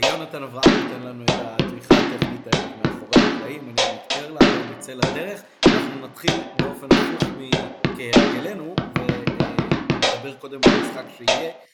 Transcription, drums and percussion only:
0.03 closed hi-hat medium
0.63 snare loud
0.63 closed hi-hat medium
1.28 kick loud
1.28 closed hi-hat loud
1.59 kick medium
1.91 snare loud
1.91 snare medium
1.91 closed hi-hat medium
2.22 kick medium
2.53 kick loud
2.53 closed hi-hat medium
2.85 kick medium
3.13 snare loud
3.13 snare medium
3.13 closed hi-hat medium
3.78 closed hi-hat loud
4.10 closed hi-hat medium
4.41 snare loud
4.41 snare medium
4.41 closed hi-hat medium
5.02 kick loud
5.02 closed hi-hat medium
5.63 snare loud
5.63 snare medium
5.63 closed hi-hat medium
6.28 kick loud
6.28 closed hi-hat loud
6.59 kick medium
6.91 snare loud
6.91 snare medium
6.91 closed hi-hat medium
7.20 kick medium
7.20 closed hi-hat soft
7.52 kick loud
7.52 closed hi-hat medium
7.85 kick medium
8.13 snare loud
8.13 snare medium
8.13 closed hi-hat medium
8.78 kick medium
8.96 kick medium
9.09 kick medium
9.27 kick medium
9.40 kick medium
9.59 kick medium
9.72 kick loud
9.90 kick medium
10.02 closed hi-hat medium
10.63 snare loud
10.63 closed hi-hat medium
11.28 closed hi-hat loud

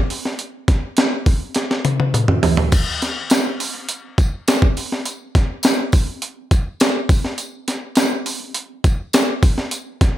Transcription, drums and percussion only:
0.10 open hi-hat medium
0.25 snare soft
0.39 closed hi-hat medium
0.68 kick medium
0.68 snare soft
0.68 closed hi-hat medium
0.97 snare medium
0.97 closed hi-hat medium
1.26 kick medium
1.26 open hi-hat medium
1.55 snare medium
1.55 closed hi-hat medium
1.71 snare soft
1.85 closed hi-hat medium
1.85 high tom medium
2.00 high tom medium
2.14 closed hi-hat medium
2.14 mid tom medium
2.28 mid tom medium
2.43 floor tom medium
2.43 open hi-hat medium
2.57 floor tom medium
2.72 kick loud
2.72 closed hi-hat medium
2.72 crash medium
2.72 tambourine medium
3.02 snare soft
3.02 closed hi-hat medium
3.02 tambourine soft
3.30 snare loud
3.30 closed hi-hat medium
3.30 tambourine medium
3.60 open hi-hat medium
3.60 tambourine soft
3.89 closed hi-hat medium
3.89 tambourine soft
4.18 kick medium
4.18 closed hi-hat medium
4.18 tambourine soft
4.48 snare loud
4.48 closed hi-hat loud
4.48 tambourine medium
4.62 kick medium
4.77 open hi-hat medium
4.77 tambourine soft
4.92 snare soft
5.05 closed hi-hat medium
5.05 tambourine medium
5.35 kick medium
5.35 snare soft
5.35 closed hi-hat medium
5.35 tambourine soft
5.63 snare loud
5.63 closed hi-hat medium
5.63 tambourine medium
5.92 kick medium
5.92 open hi-hat medium
5.92 tambourine soft
6.22 closed hi-hat medium
6.51 kick loud
6.51 closed hi-hat medium
6.51 tambourine soft
6.80 snare loud
6.80 closed hi-hat medium
6.80 tambourine medium
7.09 kick loud
7.09 open hi-hat medium
7.09 tambourine soft
7.25 snare soft
7.38 closed hi-hat medium
7.38 tambourine medium
7.68 snare soft
7.68 closed hi-hat medium
7.68 tambourine soft
7.95 snare loud
7.95 closed hi-hat medium
7.95 tambourine medium
8.26 open hi-hat medium
8.26 tambourine soft
8.54 closed hi-hat medium
8.84 kick loud
8.84 closed hi-hat medium
8.84 tambourine soft
9.13 snare loud
9.13 closed hi-hat loud
9.13 tambourine medium
9.43 kick medium
9.43 open hi-hat medium
9.43 tambourine soft
9.58 snare soft
9.71 closed hi-hat medium
9.71 tambourine medium
10.01 kick medium
10.01 snare soft
10.01 closed hi-hat medium

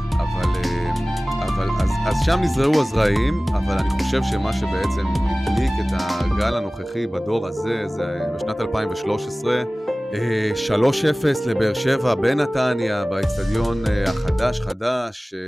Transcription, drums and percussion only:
0.12 kick medium
0.12 closed hi-hat medium
0.43 kick medium
0.43 closed hi-hat medium
0.54 closed hi-hat medium
0.64 finger snap medium
0.64 snare loud
0.64 closed hi-hat medium
0.96 closed hi-hat medium
1.17 closed hi-hat medium
1.48 closed hi-hat medium
1.80 kick medium
1.80 closed hi-hat medium
2.11 closed hi-hat medium
2.22 kick loud
2.22 closed hi-hat medium
2.32 closed hi-hat medium
2.54 closed hi-hat medium
2.64 closed hi-hat medium
2.73 finger snap medium
2.73 snare loud
3.05 closed hi-hat medium
3.16 kick loud
3.16 closed hi-hat medium
3.47 kick medium
3.47 closed hi-hat medium
3.79 kick medium
3.79 closed hi-hat medium
3.90 closed hi-hat medium
3.99 finger snap loud
3.99 snare loud
3.99 closed hi-hat medium
4.32 closed hi-hat medium
4.52 closed hi-hat medium
4.84 closed hi-hat medium
5.15 kick loud
5.15 closed hi-hat medium
5.47 cross-stick medium
5.47 closed hi-hat medium
5.57 kick loud
5.57 closed hi-hat medium
5.67 closed hi-hat medium
5.89 closed hi-hat medium
5.99 snare medium
5.99 closed hi-hat medium
6.09 finger snap medium
6.09 snare loud
6.20 kick loud
6.41 closed hi-hat medium
13.23 kick loud
13.23 closed hi-hat medium
13.23 crash medium
13.54 closed hi-hat medium
13.65 closed hi-hat medium
13.86 kick medium
13.86 closed hi-hat medium
14.06 finger snap medium
14.06 snare loud
14.06 closed hi-hat medium
14.28 kick loud
14.39 closed hi-hat medium

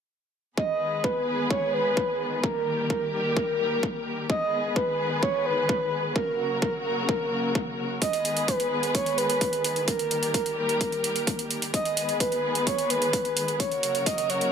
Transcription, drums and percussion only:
0.57 kick loud
1.04 kick loud
1.51 kick loud
1.97 kick loud
2.44 kick loud
2.90 kick loud
3.37 kick loud
3.83 kick loud
4.30 kick loud
4.76 kick loud
5.23 kick loud
5.69 kick loud
6.16 kick loud
6.62 kick loud
7.09 kick loud
7.55 kick loud
8.02 kick loud
8.02 closed hi-hat medium
8.13 closed hi-hat soft
8.25 closed hi-hat medium
8.37 closed hi-hat soft
8.48 kick loud
8.48 closed hi-hat medium
8.60 closed hi-hat soft
8.83 closed hi-hat soft
8.95 kick loud
8.95 closed hi-hat medium
9.06 closed hi-hat soft
9.18 closed hi-hat medium
9.30 closed hi-hat soft
9.41 kick loud
9.41 closed hi-hat medium
9.53 closed hi-hat soft
9.64 closed hi-hat medium
9.76 closed hi-hat soft
9.88 kick loud
9.88 closed hi-hat medium
9.99 closed hi-hat soft
10.11 closed hi-hat medium
10.23 closed hi-hat soft
10.34 kick loud
10.34 closed hi-hat medium
10.46 closed hi-hat soft
10.69 closed hi-hat soft
10.81 kick loud
10.81 closed hi-hat medium
10.92 closed hi-hat soft
11.04 closed hi-hat medium
11.16 closed hi-hat soft
11.27 kick loud
11.27 closed hi-hat medium
11.39 closed hi-hat soft
11.51 closed hi-hat medium
11.62 closed hi-hat soft
11.74 kick loud
11.74 closed hi-hat medium
11.85 closed hi-hat soft
11.97 closed hi-hat medium
12.09 closed hi-hat soft
12.20 kick loud
12.20 closed hi-hat medium
12.32 closed hi-hat soft
12.55 closed hi-hat soft
12.67 kick loud
12.67 closed hi-hat medium
12.78 closed hi-hat soft
12.90 closed hi-hat medium
13.02 closed hi-hat soft
13.13 kick loud
13.13 closed hi-hat medium
13.25 closed hi-hat soft
13.37 closed hi-hat medium
13.48 closed hi-hat soft
13.60 kick loud
13.60 closed hi-hat medium
13.72 closed hi-hat soft
13.83 closed hi-hat medium
13.95 closed hi-hat soft
14.06 kick loud
14.06 closed hi-hat medium
14.18 closed hi-hat soft
14.30 closed hi-hat soft
14.41 closed hi-hat soft

